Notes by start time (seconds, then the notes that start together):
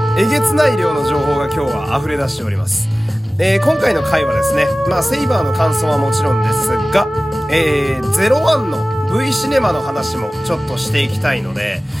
Already playing: A2 A4
2.78 A2
3.54 D5
3.99 C#5
4.96 A4
5.05 A#4
5.14 A4
7.62 G4
8.15 A4